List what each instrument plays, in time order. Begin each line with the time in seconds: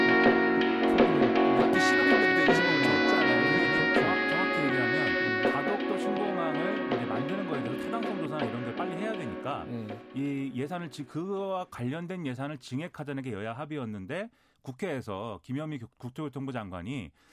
Already playing: analog synth bass A#1, tine electric piano A#3 C#4 E4 F#4, muted trumpet A#4
0.08 tine electric piano A#3 C#4 E4 F#4, ride
0.24 snare, ride
0.61 analog synth bass E1, ride
0.82 tine electric piano A#3 C#4 E4 F#4, ride
0.98 snare, ride
1.21 snare
1.35 analog synth bass F#1, tine electric piano A#3 C#4 E4 F#4, ride
1.59 snare
1.70 analog synth bass D#1, tine electric piano A#2 C#4 D#4, synth texture C#4 C#5, kick, ride
1.75 muted trumpet F#4, tine electric piano F#4
2.10 snare, ride
2.31 kick
2.46 muted trumpet B4, snare, ride
2.82 tine electric piano A#3 C#4 D#4 F#4, ride
3.03 tine electric piano A#3 C#4 D#4
3.08 tine electric piano F#4
3.21 analog synth bass C#2, muted trumpet A#4, ride
3.57 kick, ride
3.94 muted trumpet G#4, snare, ride
4.16 ride
4.32 ride
4.67 analog synth bass F#1, tine electric piano B3 C#4 E4, muted trumpet F#4, kick, ride
4.72 tine electric piano F#4
5.07 ride
5.28 kick
5.43 snare, ride
5.67 snare
5.79 tine electric piano B3 C#4 E4 F#4, ride
6.01 tine electric piano E3 B3 C#4 F#4
6.17 muted trumpet D#4, kick, ride
6.53 tine electric piano E3 B3 C#4, ride
6.58 tine electric piano F#4
6.76 analog synth bass B1, ride
6.91 snare, ride
7.14 snare
7.29 analog synth bass G#1, ride
7.53 snare
7.63 tine electric piano G#3 B3 D#4, kick, ride
7.69 tine electric piano F#4
8.03 snare, ride
8.25 kick
8.39 snare, ride
8.75 analog synth bass B1, tine electric piano G#3 B3 D#4 F#4, ride
8.96 tine electric piano G#3 B3 D#4
9.02 tine electric piano F#4
9.14 ride
9.51 analog synth bass G#1, kick, ride
9.74 analog synth bass G#1
9.89 snare, ride
10.10 ride
10.25 ride
10.59 tine electric piano G#3 B3 D#4, kick, ride
10.64 analog synth bass G#1, tine electric piano F#4
10.99 ride
11.21 kick
11.37 analog synth bass A#1, snare, ride
11.60 snare
11.73 analog synth bass B1, tine electric piano G#3 B3 D#4 F#4, ride
11.94 tine electric piano G#3 B3 D#4 F#4
12.11 kick, ride
12.47 analog synth bass D#1, ride
12.68 tine electric piano G#3 B3 D#4 F#4, ride
12.85 snare, ride
13.08 snare
13.20 analog synth bass G#1, tine electric piano G#3 B3 D#4 F#4, ride
13.45 snare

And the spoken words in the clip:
예, 그 국토부는 근데- 받기 싫어했는데 20억을 네네. 줬잖아요. 예, 그게? 이제. 정확, 정확히 얘기하면 예. 가덕도 신공항을 이제 만드는 거에 대해서 타당성 조사나 이런 걸 빨리 해야 되니까 예. 이 예산을 지- 그와 관련된 예산을 증액하자는 게 여야 합의였는데 국회에서 김현미 국- 국토교통부 장관이